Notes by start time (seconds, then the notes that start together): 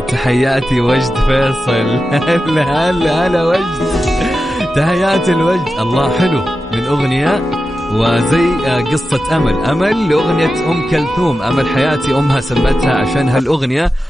Already playing: G#3 C#4 E4 F#4 B4
0.09 G#4
0.52 F#4
0.62 B4
0.88 F#3 B3 D#4 A4
1.15 G#4
1.42 G#4
1.67 F#3 B3 D#4 F#4 A4
1.81 F#3 B3 C#4 A4
1.88 D#4
2.22 G#4
2.48 B4
2.75 A4
3.00 E3 B3 D#4 G#4
3.54 G#4
3.80 E3 B3 D#4 G#4
3.93 E3 B3 D#4 F#4
3.97 F#4
4.08 F#4
4.34 B4
4.61 D#5
4.87 C#5
5.13 F#3 B3 D#4 A4 B4
5.67 B4
5.92 F#3 B3 D#4 G#4
6.06 F#3 B3 D#4 A4
6.20 A4
6.47 G#4
6.73 A4
7.00 F#4
7.25 F3 B3 C#4 G#4
7.53 G#4
8.05 F3 B3 C#4 G#4 A4
8.18 F3 B3 C#4 G#4
8.33 G#4
8.59 G#4
8.86 A4
9.12 B4
9.37 E3 A3 C#4 F#4
9.92 A4
10.17 E3 A3 C#4 F#4 G#4
10.30 E3 A3 C#4 F#4
10.44 D#3 A3 B3 F#4
10.72 F#4
10.98 B4
11.50 E3 B3 C4 G#4 A4
11.77 A4
12.04 A4
12.30 A4
12.56 E3 B3 C4 G#4 A4
12.82 E3 B3 C4 F#4 A4
13.35 F#3 B3 D#4 A4